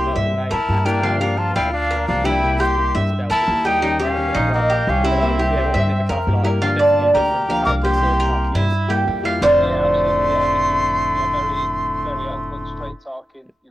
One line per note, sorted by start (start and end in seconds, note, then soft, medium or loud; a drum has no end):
0.00 0.10 C2 medium
0.00 0.32 G3 medium
0.00 0.33 A#3 medium
0.00 0.33 E4 medium
0.00 0.14 G4 medium
0.00 0.33 G4 medium
0.00 0.13 C6 medium
0.16 0.49 G2 medium
0.16 0.50 E5 medium
0.34 muted nylon-string guitar stroke medium
0.51 0.68 F2 medium
0.51 0.87 E4 medium
0.51 0.85 A#4 medium
0.51 0.87 A5 loud
0.68 1.50 G2 medium
0.68 0.85 G3 medium
0.68 0.85 A#3 medium
0.68 0.85 E4 medium
0.68 0.84 G4 medium
0.85 1.03 G3 medium
0.85 1.02 A#3 medium
0.85 1.21 D4 medium
0.85 1.03 E4 medium
0.85 1.02 G4 medium
0.85 1.03 A#4 medium
0.85 1.19 G5 medium
1.02 1.19 D3 medium
1.02 1.20 F3 medium
1.02 1.20 A#3 medium
1.02 1.20 D4 medium
1.02 1.20 F4 medium
1.02 1.19 G4 medium
1.20 1.37 F3 medium
1.20 1.37 A#3 medium
1.20 1.38 D4 medium
1.20 1.40 D4 medium
1.20 1.37 G4 medium
1.20 1.55 A#4 medium
1.20 1.39 F5 medium
1.37 1.72 F3 medium
1.37 1.72 A#3 medium
1.37 1.72 D4 medium
1.37 1.55 F4 medium
1.37 1.72 G4 medium
1.37 1.54 A5 medium
1.55 2.04 D2 loud
1.55 1.72 E4 medium
1.55 1.89 F4 medium
1.55 1.71 G5 medium
1.72 2.06 D4 medium
1.72 2.05 F5 loud
1.72 muted nylon-string guitar stroke medium
1.91 2.24 A#4 medium
2.07 2.90 C2 loud
2.07 2.25 F3 medium
2.07 2.24 A#3 medium
2.07 2.27 D4 medium
2.07 2.24 D4 medium
2.07 2.23 G4 medium
2.07 2.27 F5 loud
2.24 2.43 F3 medium
2.24 2.42 A#3 medium
2.24 2.42 D4 medium
2.24 2.59 E4 medium
2.24 2.62 E4 medium
2.24 2.42 G4 medium
2.24 2.61 G5 loud
2.42 2.59 C3 medium
2.42 2.60 G3 medium
2.42 2.60 A#3 medium
2.42 2.59 E4 medium
2.42 2.59 G4 medium
2.60 2.76 G3 medium
2.60 2.77 A#3 medium
2.60 2.77 E4 medium
2.60 2.77 G4 medium
2.60 2.94 G4 medium
2.60 2.95 G4 medium
2.60 2.95 C6 loud
2.78 3.12 A#3 medium
2.78 3.12 E4 medium
2.78 3.12 G4 medium
2.95 3.28 G2 loud
2.95 3.29 E5 medium
3.12 muted nylon-string guitar stroke medium
3.30 3.46 E2 medium
3.30 3.68 E4 loud
3.30 3.64 A#4 medium
3.30 3.68 A5 loud
3.47 4.29 D#2 loud
3.47 3.64 G3 medium
3.47 3.64 A#3 medium
3.47 3.65 E4 medium
3.47 3.64 G4 medium
3.65 3.82 G3 medium
3.65 3.82 A#3 medium
3.65 4.01 D#4 loud
3.65 3.82 E4 medium
3.65 3.82 G4 medium
3.65 4.01 G5 loud
3.82 3.99 D#3 medium
3.82 4.00 G3 medium
3.82 4.00 C#4 medium
3.82 3.99 D#4 medium
3.82 3.99 G4 medium
3.99 4.17 G3 medium
3.99 4.17 C#4 medium
3.99 4.49 C#4 medium
3.99 4.34 G4 medium
3.99 4.17 G4 medium
3.99 4.49 F5 loud
4.17 4.51 D#3 medium
4.17 4.51 G3 medium
4.17 4.51 C#4 medium
4.17 4.52 G4 medium
4.35 4.84 A#1 medium
4.35 4.69 D#4 medium
4.52 4.91 A#3 medium
4.52 4.91 D#5 loud
4.52 muted nylon-string guitar stroke medium
4.70 5.04 G4 medium
4.87 5.69 C2 loud
4.87 5.04 D#3 medium
4.87 5.04 G3 medium
4.87 5.04 C#4 medium
4.87 5.08 C#4 medium
4.87 5.03 G4 medium
4.87 5.07 F5 medium
5.04 5.21 G3 medium
5.04 6.28 C4 medium
5.04 5.22 C#4 medium
5.04 5.39 E4 medium
5.04 5.21 G4 medium
5.04 6.28 E5 medium
5.22 5.39 C3 medium
5.22 5.39 G3 medium
5.22 5.39 A#3 medium
5.22 5.38 E4 medium
5.22 5.38 G4 medium
5.39 5.55 G3 medium
5.39 5.56 A#3 medium
5.39 5.56 E4 medium
5.39 5.56 G4 medium
5.39 5.73 G4 medium
5.57 5.91 G3 medium
5.57 5.91 A#3 medium
5.57 5.91 E4 medium
5.57 5.91 G4 medium
5.74 6.07 G2 medium
5.74 6.08 E5 medium
5.92 muted nylon-string guitar stroke medium
6.09 6.26 F2 medium
6.09 6.43 A#4 medium
6.27 7.09 G2 loud
6.27 6.44 G3 medium
6.27 6.43 A#3 medium
6.27 6.43 E4 medium
6.27 6.42 G4 medium
6.43 6.62 G3 medium
6.43 6.61 A#3 medium
6.43 6.61 E4 medium
6.43 6.61 G4 medium
6.43 6.62 A#4 medium
6.61 7.30 D3 medium
6.61 7.30 F3 medium
6.61 7.31 A#3 medium
6.61 7.31 D4 medium
6.61 6.79 F4 medium
6.61 7.32 G4 medium
6.79 7.12 F4 medium
6.79 7.13 D5 medium
6.79 7.12 A5 medium
7.14 7.63 D2 medium
7.14 7.63 G4 medium
7.14 7.49 A#4 medium
7.14 7.63 A#5 medium
7.31 muted nylon-string guitar stroke medium
7.49 7.65 F3 medium
7.49 7.66 A#3 medium
7.49 7.66 D4 medium
7.49 7.66 G4 medium
7.49 7.84 F5 medium
7.65 8.49 C2 loud
7.65 7.84 F3 medium
7.65 7.84 A#3 medium
7.65 7.83 D4 medium
7.65 7.83 G4 medium
7.65 7.74 A#4 medium
7.65 7.71 D6 loud
7.83 8.01 F3 medium
7.83 8.01 A#3 medium
7.83 8.01 D4 medium
7.83 8.50 G4 medium
7.83 8.01 G4 medium
7.83 8.19 G4 medium
7.83 8.50 C6 loud
8.00 8.70 C3 medium
8.00 8.71 G3 medium
8.00 8.71 A#3 medium
8.00 8.71 E4 medium
8.00 8.71 G4 medium
8.20 8.54 A#4 medium
8.54 9.04 G2 medium
8.54 8.89 E4 medium
8.71 muted nylon-string guitar stroke medium
8.88 9.05 G3 medium
8.88 9.05 A#3 medium
8.88 9.06 E4 medium
8.88 9.06 G4 medium
8.88 9.24 G4 medium
9.06 9.38 F2 loud
9.06 9.24 G3 soft
9.06 9.23 A#3 medium
9.06 9.23 E4 medium
9.06 9.22 G4 medium
9.23 9.41 G3 medium
9.23 9.42 A#3 medium
9.23 9.41 E4 medium
9.23 9.41 F4 medium
9.23 9.41 G4 medium
9.41 12.89 F1 loud
9.41 12.92 F2 medium
9.41 12.92 A2 medium
9.41 12.93 D3 medium
9.41 12.93 A3 medium
9.41 12.90 A3 medium
9.41 12.94 C4 medium
9.41 12.89 F4 medium
9.41 12.94 F4 medium
9.41 12.90 C5 medium
9.41 12.90 D5 loud
9.41 12.89 C6 loud